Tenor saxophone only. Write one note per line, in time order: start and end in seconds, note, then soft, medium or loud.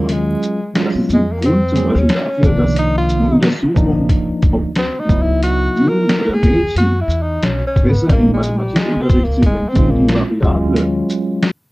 0.00 0.14 A#3 medium
0.12 0.77 G#3 medium
1.13 1.34 G#3 medium
1.32 1.44 A#3 medium
1.46 2.00 C4 medium
1.98 2.47 C#4 medium
2.46 2.78 D4 medium
2.78 2.95 D#4 loud
2.98 3.59 F4 loud
4.78 5.01 C4 medium
4.99 5.24 D#4 medium
5.22 5.43 E4 medium
5.43 5.90 F#4 loud
5.89 6.35 A#4 loud
6.34 6.77 G#4 medium
6.78 7.02 F#4 loud
7.01 7.24 E4 medium
7.22 7.46 D#4 medium
7.45 7.66 C#4 medium
7.67 7.90 C#4 medium
7.89 8.10 B3 medium
8.11 8.31 A#3 medium
8.34 8.59 G#3 medium
8.57 8.80 G3 medium
8.78 9.03 G#3 medium
9.02 9.26 C4 medium
9.24 9.44 A#3 medium
9.46 9.70 G#3 medium
9.69 9.92 C4 medium
9.91 10.22 A#3 medium